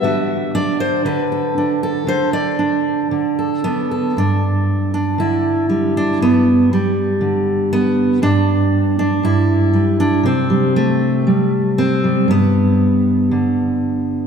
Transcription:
0, 0, Header, 1, 2, 480
1, 0, Start_track
1, 0, Key_signature, 1, "major"
1, 0, Tempo, 508906
1, 44, Time_signature, 4, 2, 24, 8
1, 2444, Tempo, 519481
1, 4844, Tempo, 505051
1, 9644, Tempo, 512383
1, 13418, End_track
2, 0, Start_track
2, 0, Title_t, "Steel-string acoustic guitar"
2, 0, Program_c, 0, 25
2, 0, Note_on_c, 0, 76, 111
2, 31, Note_on_c, 0, 50, 70
2, 39, Note_on_c, 0, 66, 47
2, 516, Note_on_c, 0, 62, 66
2, 517, Note_on_c, 0, 74, 96
2, 754, Note_off_c, 0, 74, 0
2, 758, Note_on_c, 0, 72, 90
2, 988, Note_off_c, 0, 50, 0
2, 991, Note_on_c, 0, 50, 65
2, 994, Note_off_c, 0, 72, 0
2, 998, Note_on_c, 0, 71, 76
2, 999, Note_off_c, 0, 76, 0
2, 1245, Note_on_c, 0, 69, 46
2, 1484, Note_off_c, 0, 62, 0
2, 1488, Note_on_c, 0, 62, 61
2, 1716, Note_off_c, 0, 69, 0
2, 1727, Note_on_c, 0, 69, 76
2, 1932, Note_off_c, 0, 66, 0
2, 1941, Note_off_c, 0, 50, 0
2, 1952, Note_on_c, 0, 50, 69
2, 1962, Note_off_c, 0, 71, 0
2, 1966, Note_on_c, 0, 72, 92
2, 1994, Note_off_c, 0, 62, 0
2, 2196, Note_off_c, 0, 72, 0
2, 2199, Note_on_c, 0, 74, 95
2, 2442, Note_on_c, 0, 62, 62
2, 2447, Note_off_c, 0, 69, 0
2, 2916, Note_off_c, 0, 50, 0
2, 2926, Note_on_c, 0, 50, 62
2, 3179, Note_on_c, 0, 69, 44
2, 3406, Note_off_c, 0, 62, 0
2, 3414, Note_on_c, 0, 59, 78
2, 3420, Note_on_c, 0, 62, 55
2, 3649, Note_off_c, 0, 74, 0
2, 3655, Note_off_c, 0, 69, 0
2, 3666, Note_on_c, 0, 69, 45
2, 3869, Note_off_c, 0, 62, 0
2, 3894, Note_off_c, 0, 50, 0
2, 3896, Note_off_c, 0, 59, 0
2, 3899, Note_off_c, 0, 69, 0
2, 3900, Note_on_c, 0, 43, 57
2, 3914, Note_on_c, 0, 62, 71
2, 4603, Note_off_c, 0, 62, 0
2, 4614, Note_on_c, 0, 62, 69
2, 4838, Note_on_c, 0, 50, 59
2, 4852, Note_on_c, 0, 64, 70
2, 5321, Note_off_c, 0, 62, 0
2, 5325, Note_on_c, 0, 55, 40
2, 5584, Note_off_c, 0, 55, 0
2, 5588, Note_on_c, 0, 62, 79
2, 5804, Note_off_c, 0, 43, 0
2, 5808, Note_on_c, 0, 43, 58
2, 5811, Note_off_c, 0, 50, 0
2, 5822, Note_off_c, 0, 62, 0
2, 5828, Note_on_c, 0, 59, 75
2, 6060, Note_off_c, 0, 64, 0
2, 6304, Note_off_c, 0, 59, 0
2, 6308, Note_on_c, 0, 55, 67
2, 6763, Note_on_c, 0, 50, 54
2, 7252, Note_off_c, 0, 55, 0
2, 7256, Note_on_c, 0, 59, 84
2, 7714, Note_off_c, 0, 43, 0
2, 7725, Note_off_c, 0, 50, 0
2, 7725, Note_on_c, 0, 43, 69
2, 7728, Note_off_c, 0, 59, 0
2, 7732, Note_on_c, 0, 62, 87
2, 8446, Note_off_c, 0, 62, 0
2, 8457, Note_on_c, 0, 62, 74
2, 8676, Note_off_c, 0, 43, 0
2, 8688, Note_on_c, 0, 43, 61
2, 8700, Note_on_c, 0, 64, 74
2, 9161, Note_off_c, 0, 62, 0
2, 9165, Note_on_c, 0, 55, 43
2, 9412, Note_off_c, 0, 55, 0
2, 9416, Note_on_c, 0, 62, 84
2, 9635, Note_off_c, 0, 43, 0
2, 9639, Note_on_c, 0, 48, 63
2, 9650, Note_off_c, 0, 62, 0
2, 9652, Note_off_c, 0, 64, 0
2, 9659, Note_on_c, 0, 60, 76
2, 9887, Note_on_c, 0, 55, 55
2, 10131, Note_off_c, 0, 55, 0
2, 10135, Note_on_c, 0, 57, 70
2, 10607, Note_off_c, 0, 60, 0
2, 10608, Note_on_c, 0, 55, 54
2, 11090, Note_on_c, 0, 60, 77
2, 11328, Note_off_c, 0, 57, 0
2, 11331, Note_off_c, 0, 55, 0
2, 11331, Note_on_c, 0, 55, 49
2, 11531, Note_off_c, 0, 48, 0
2, 11555, Note_on_c, 0, 43, 63
2, 11568, Note_off_c, 0, 60, 0
2, 11577, Note_off_c, 0, 55, 0
2, 11580, Note_on_c, 0, 59, 77
2, 12525, Note_on_c, 0, 50, 56
2, 13418, Note_off_c, 0, 43, 0
2, 13418, Note_off_c, 0, 50, 0
2, 13418, Note_off_c, 0, 59, 0
2, 13418, End_track
0, 0, End_of_file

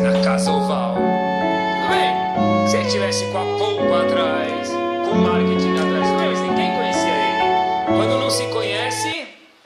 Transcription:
0, 0, Header, 1, 3, 480
1, 0, Start_track
1, 0, Key_signature, 3, "minor"
1, 0, Tempo, 949367
1, 1196, Time_signature, 6, 3, 24, 8
1, 1680, Tempo, 909091
1, 4744, End_track
2, 0, Start_track
2, 0, Title_t, "Violin"
2, 0, Program_c, 0, 40
2, 482, Note_on_c, 0, 69, 71
2, 1178, Note_off_c, 0, 69, 0
2, 1198, Note_on_c, 0, 73, 67
2, 1444, Note_on_c, 0, 71, 58
2, 1452, Note_off_c, 0, 73, 0
2, 1682, Note_off_c, 0, 71, 0
2, 1694, Note_on_c, 0, 68, 61
2, 1925, Note_off_c, 0, 68, 0
2, 1933, Note_on_c, 0, 66, 56
2, 2171, Note_on_c, 0, 65, 59
2, 2178, Note_off_c, 0, 66, 0
2, 2404, Note_off_c, 0, 65, 0
2, 2409, Note_on_c, 0, 65, 55
2, 2642, Note_on_c, 0, 66, 68
2, 2650, Note_off_c, 0, 65, 0
2, 3361, Note_on_c, 0, 69, 71
2, 3369, Note_off_c, 0, 66, 0
2, 4079, Note_off_c, 0, 69, 0
2, 4082, Note_on_c, 0, 73, 62
2, 4326, Note_on_c, 0, 71, 60
2, 4333, Note_off_c, 0, 73, 0
2, 4562, Note_on_c, 0, 69, 58
2, 4570, Note_off_c, 0, 71, 0
2, 4744, Note_off_c, 0, 69, 0
2, 4744, End_track
3, 0, Start_track
3, 0, Title_t, "Grand piano"
3, 0, Program_c, 1, 0
3, 0, Control_c, 1, 64, 127
3, 0, Note_on_c, 1, 42, 44
3, 0, Note_on_c, 1, 57, 54
3, 0, Note_on_c, 1, 61, 57
3, 0, Note_on_c, 1, 69, 71
3, 0, Note_on_c, 1, 73, 69
3, 220, Note_off_c, 1, 61, 0
3, 233, Note_on_c, 1, 80, 78
3, 237, Note_off_c, 1, 73, 0
3, 243, Note_on_c, 1, 68, 58
3, 458, Note_off_c, 1, 42, 0
3, 462, Note_off_c, 1, 68, 0
3, 474, Note_off_c, 1, 80, 0
3, 485, Note_on_c, 1, 78, 65
3, 486, Note_on_c, 1, 66, 53
3, 494, Note_off_c, 1, 57, 0
3, 494, Note_on_c, 1, 57, 39
3, 494, Note_on_c, 1, 61, 43
3, 703, Note_off_c, 1, 66, 0
3, 712, Note_on_c, 1, 76, 68
3, 719, Note_off_c, 1, 78, 0
3, 722, Note_on_c, 1, 64, 51
3, 942, Note_off_c, 1, 64, 0
3, 951, Note_on_c, 1, 78, 73
3, 954, Note_off_c, 1, 76, 0
3, 956, Note_on_c, 1, 66, 59
3, 1180, Note_off_c, 1, 66, 0
3, 1184, Note_off_c, 1, 57, 0
3, 1184, Note_off_c, 1, 61, 0
3, 1187, Note_on_c, 1, 77, 67
3, 1194, Note_off_c, 1, 78, 0
3, 1195, Note_on_c, 1, 65, 58
3, 1198, Note_on_c, 1, 44, 50
3, 1206, Control_c, 1, 64, 0
3, 1209, Note_off_c, 1, 69, 0
3, 1295, Control_c, 1, 64, 127
3, 1901, Note_off_c, 1, 65, 0
3, 1903, Note_off_c, 1, 44, 0
3, 1918, Note_off_c, 1, 77, 0
3, 1919, Note_on_c, 1, 73, 69
3, 1931, Note_on_c, 1, 56, 40
3, 1931, Note_on_c, 1, 61, 55
3, 1935, Note_on_c, 1, 59, 41
3, 2621, Note_off_c, 1, 56, 0
3, 2621, Note_off_c, 1, 61, 0
3, 2623, Note_off_c, 1, 59, 0
3, 2623, Note_on_c, 1, 69, 65
3, 2629, Note_on_c, 1, 57, 52
3, 2633, Note_on_c, 1, 42, 45
3, 2636, Note_off_c, 1, 73, 0
3, 2646, Control_c, 1, 64, 0
3, 2743, Control_c, 1, 64, 127
3, 2855, Note_off_c, 1, 57, 0
3, 2861, Note_on_c, 1, 73, 68
3, 2869, Note_off_c, 1, 69, 0
3, 2869, Note_on_c, 1, 61, 53
3, 3094, Note_off_c, 1, 61, 0
3, 3102, Note_on_c, 1, 80, 73
3, 3106, Note_off_c, 1, 73, 0
3, 3108, Note_on_c, 1, 68, 60
3, 3329, Note_off_c, 1, 42, 0
3, 3333, Note_off_c, 1, 68, 0
3, 3347, Note_off_c, 1, 80, 0
3, 3349, Note_on_c, 1, 78, 63
3, 3355, Note_on_c, 1, 66, 52
3, 3356, Note_on_c, 1, 57, 39
3, 3360, Note_on_c, 1, 61, 42
3, 3580, Note_off_c, 1, 66, 0
3, 3589, Note_on_c, 1, 76, 71
3, 3594, Note_off_c, 1, 78, 0
3, 3596, Note_on_c, 1, 64, 52
3, 3822, Note_off_c, 1, 64, 0
3, 3833, Note_on_c, 1, 78, 76
3, 3835, Note_off_c, 1, 76, 0
3, 3840, Note_on_c, 1, 66, 52
3, 4060, Note_off_c, 1, 57, 0
3, 4062, Note_off_c, 1, 61, 0
3, 4064, Note_off_c, 1, 66, 0
3, 4077, Note_off_c, 1, 78, 0
3, 4081, Note_on_c, 1, 76, 80
3, 4083, Note_on_c, 1, 64, 55
3, 4089, Control_c, 1, 64, 0
3, 4092, Note_on_c, 1, 45, 47
3, 4163, Control_c, 1, 64, 127
3, 4744, Note_off_c, 1, 45, 0
3, 4744, Note_off_c, 1, 64, 0
3, 4744, Note_off_c, 1, 76, 0
3, 4744, End_track
0, 0, End_of_file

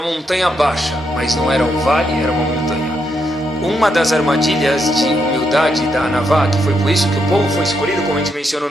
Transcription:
0, 0, Header, 1, 8, 480
1, 0, Start_track
1, 0, Tempo, 729927
1, 178, Time_signature, 4, 2, 24, 8
1, 5478, End_track
2, 0, Start_track
2, 0, Title_t, "Violin section"
2, 0, Program_c, 0, 48
2, 4021, Note_on_c, 0, 91, 24
2, 4495, Note_on_c, 0, 97, 25
2, 5478, Note_off_c, 0, 91, 0
2, 5478, Note_off_c, 0, 97, 0
2, 5478, End_track
3, 0, Start_track
3, 0, Title_t, "Violin section"
3, 0, Program_c, 1, 48
3, 177, Note_on_c, 1, 78, 34
3, 2073, Note_off_c, 1, 78, 0
3, 2099, Note_on_c, 1, 78, 37
3, 3998, Note_off_c, 1, 78, 0
3, 4025, Note_on_c, 1, 77, 42
3, 5478, Note_off_c, 1, 77, 0
3, 5478, End_track
4, 0, Start_track
4, 0, Title_t, "Felt piano"
4, 0, Program_c, 2, 0
4, 297, Control_c, 2, 64, 127
4, 897, Note_on_c, 2, 82, 27
4, 898, Note_on_c, 2, 70, 17
4, 2313, Note_off_c, 2, 70, 0
4, 2313, Note_off_c, 2, 82, 0
4, 3301, Note_on_c, 2, 72, 33
4, 4036, Control_c, 2, 64, 0
4, 4164, Control_c, 2, 64, 127
4, 4715, Note_off_c, 2, 72, 0
4, 5478, End_track
5, 0, Start_track
5, 0, Title_t, "Ambient pad"
5, 0, Program_c, 3, 92
5, 169, Note_on_c, 3, 78, 38
5, 172, Note_on_c, 3, 63, 41
5, 175, Note_on_c, 3, 70, 40
5, 2069, Note_off_c, 3, 78, 0
5, 2071, Note_off_c, 3, 63, 0
5, 2072, Note_off_c, 3, 70, 0
5, 2098, Note_on_c, 3, 78, 41
5, 2101, Note_on_c, 3, 70, 43
5, 2102, Note_on_c, 3, 63, 42
5, 3998, Note_off_c, 3, 78, 0
5, 3999, Note_off_c, 3, 63, 0
5, 3999, Note_off_c, 3, 70, 0
5, 4022, Note_on_c, 3, 70, 37
5, 4027, Note_on_c, 3, 62, 44
5, 4027, Note_on_c, 3, 77, 44
5, 5478, Note_off_c, 3, 62, 0
5, 5478, Note_off_c, 3, 70, 0
5, 5478, Note_off_c, 3, 77, 0
5, 5478, End_track
6, 0, Start_track
6, 0, Title_t, "Violin section"
6, 0, Program_c, 4, 48
6, 171, Note_on_c, 4, 70, 31
6, 173, Note_on_c, 4, 63, 35
6, 2070, Note_off_c, 4, 70, 0
6, 2071, Note_off_c, 4, 63, 0
6, 2095, Note_on_c, 4, 63, 36
6, 2095, Note_on_c, 4, 70, 37
6, 3996, Note_off_c, 4, 63, 0
6, 3996, Note_off_c, 4, 70, 0
6, 4020, Note_on_c, 4, 62, 38
6, 4021, Note_on_c, 4, 70, 39
6, 5478, Note_off_c, 4, 62, 0
6, 5478, Note_off_c, 4, 70, 0
6, 5478, End_track
7, 0, Start_track
7, 0, Title_t, "Cello section"
7, 0, Program_c, 5, 48
7, 178, Note_on_c, 5, 39, 28
7, 2074, Note_off_c, 5, 39, 0
7, 2092, Note_on_c, 5, 39, 28
7, 3995, Note_off_c, 5, 39, 0
7, 4024, Note_on_c, 5, 43, 35
7, 5478, Note_off_c, 5, 43, 0
7, 5478, End_track
8, 0, Start_track
8, 0, Title_t, "Double bass section"
8, 0, Program_c, 6, 48
8, 178, Note_on_c, 6, 39, 34
8, 2074, Note_off_c, 6, 39, 0
8, 2097, Note_on_c, 6, 39, 31
8, 3997, Note_off_c, 6, 39, 0
8, 4024, Note_on_c, 6, 31, 36
8, 5478, Note_off_c, 6, 31, 0
8, 5478, End_track
0, 0, End_of_file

